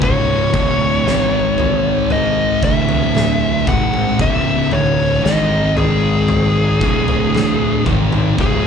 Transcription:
0.01 C#1 C#2 G#2 C#3 C#5, kick, floor tom
0.52 D1 D2 A2 D3, kick, floor tom
1.05 G#1 G#2 D#3 G#3, snare
1.58 floor tom
2.10 D#5, floor tom
2.63 D1 D2 A2 D3 E5, kick
2.89 floor tom
3.15 snare, mid tom
3.67 G#1 G#2 D#3 G#3 F#5, kick, floor tom
3.94 mid tom
4.19 C#1 C#2 G#2 C#3 E5, kick, floor tom
4.71 D1 D2 A2 D3 C#5, floor tom
5.24 G#1 G#2 D#3 G#3 D#5, snare
5.77 G#4, floor tom
6.28 floor tom
6.81 D1 D2 A2 D3, kick
7.08 floor tom
7.35 snare, mid tom
7.85 G#1 G#2 D#3 G#3, kick, floor tom
8.12 mid tom
8.38 C#1 C#2 G#2 C#3 G#4, kick, floor tom

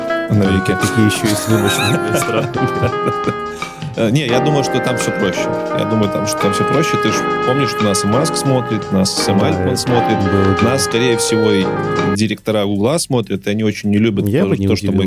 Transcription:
Already playing: D3 G3 A#3 C4 D4 E4
0.01 cross-stick
0.08 E4, closed hi-hat
0.33 muted fingered electric bass stroke, closed hi-hat
0.45 A#1 F#4, kick, closed hi-hat
0.67 closed hi-hat
0.79 F#1 E3 G#3 A3 C#4, cross-stick, closed hi-hat
0.83 F#4
1.01 G#1, closed hi-hat
1.15 F#1 D#4, kick, closed hi-hat
1.38 closed hi-hat
1.50 F1 F3 G#3 C4 D#4 F4, kick, closed hi-hat
1.54 F4
1.60 G4
1.72 closed hi-hat
1.84 closed hi-hat
2.07 muted fingered electric bass stroke, kick, closed hi-hat
2.20 muted fingered electric bass stroke, cross-stick, closed hi-hat
2.42 C2, closed hi-hat
2.54 F3 G#3 C4 D#4 G4, kick, closed hi-hat
2.58 G5
2.75 closed hi-hat
2.87 closed hi-hat
2.92 G#4
3.12 muted fingered electric bass stroke, closed hi-hat
3.24 D#2, kick, closed hi-hat
3.46 closed hi-hat
3.59 cross-stick, closed hi-hat
3.80 C2, kick, closed hi-hat
3.94 D2, closed hi-hat
4.17 closed hi-hat
4.28 D#2 F3 A#3 D4 D#4, kick, closed hi-hat
4.33 G4
4.51 closed hi-hat
4.63 C4, closed hi-hat
4.85 F3 A#3 D4 D#4, muted fingered electric bass stroke, kick, closed hi-hat
4.90 A#4
4.99 muted fingered electric bass stroke, cross-stick, closed hi-hat
5.20 closed hi-hat
5.24 A#1, cross-stick
5.33 F3 A#3 D#4 D5, kick, closed hi-hat
5.37 G#4
5.44 A#4
5.53 closed hi-hat
5.58 cross-stick
5.66 closed hi-hat
5.70 D#4
5.91 muted fingered electric bass stroke, closed hi-hat
6.03 C2, kick, closed hi-hat
6.25 closed hi-hat
6.37 G#1 F#3 A#3 C4 D#4 G#4, cross-stick, closed hi-hat
6.42 G#4
6.59 closed hi-hat
6.63 G#1
6.73 F1, kick, closed hi-hat
6.96 closed hi-hat
7.08 G1 F3 G#3 A#3 D4, kick, closed hi-hat
7.12 G3
7.17 B3
7.30 closed hi-hat
7.42 closed hi-hat
7.65 muted fingered electric bass stroke, kick, closed hi-hat
7.78 muted fingered electric bass stroke, cross-stick, closed hi-hat
8.00 D2, closed hi-hat
8.12 F3 G#3 B3 D4, kick, closed hi-hat
8.16 G#4
8.33 closed hi-hat
8.45 closed hi-hat
8.50 B1
8.70 G1, closed hi-hat
8.82 kick, closed hi-hat
9.04 G#1, closed hi-hat
9.16 D#3 G#3 A#3 C4 F#4, cross-stick, closed hi-hat
9.20 F1
9.27 G4
9.38 kick, closed hi-hat
9.52 G1, closed hi-hat
9.75 G#1, closed hi-hat
9.86 A#1 F3 G#3 C4 D4, kick, crash
9.90 F#4
9.97 G5
10.09 closed hi-hat
10.21 closed hi-hat
10.25 G#4
10.43 C2, kick, closed hi-hat
10.57 A#1, cross-stick, closed hi-hat
10.78 closed hi-hat
10.91 A#1 A#4, kick, closed hi-hat
11.12 closed hi-hat
11.17 cross-stick
11.25 closed hi-hat
11.29 A#4
11.49 closed hi-hat
11.61 C2 F3 G#3 C4 D4, kick, closed hi-hat
11.65 G#4
11.76 G4
11.83 G#4, closed hi-hat
11.95 C#2 F3 B3 C#4 D#4 G4, cross-stick, closed hi-hat
12.06 G#4

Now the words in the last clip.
навеки. Там, какие еще есть вымышленные страны. Не, я думаю, что там все проще. Я думаю, там, что там все проще. Ты же помнишь, что нас и Маск смотрит, нас и Сэм Альтман смотрит. Нас, скорее всего, и директора Гугла смотрят, и они очень не любят то, что мы